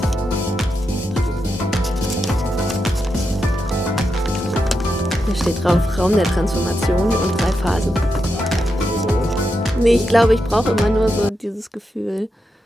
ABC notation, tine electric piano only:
X:1
M:4/4
L:1/16
Q:"Swing 16ths" 1/4=106
K:Gmix
V:1 name="Tine electric piano"
[F,B,A]12 [F,B,A]4 | [F,B,Ae]8- [F,B,Ae]2 [F,B,Ae]3 [F,B,A]3 | [F,A,EG]12 [F,A,EG]4 | [F,A,EG]12 [F,B,EA]4 |
[F,B,Ae]12 [F,B,Ae]4 |]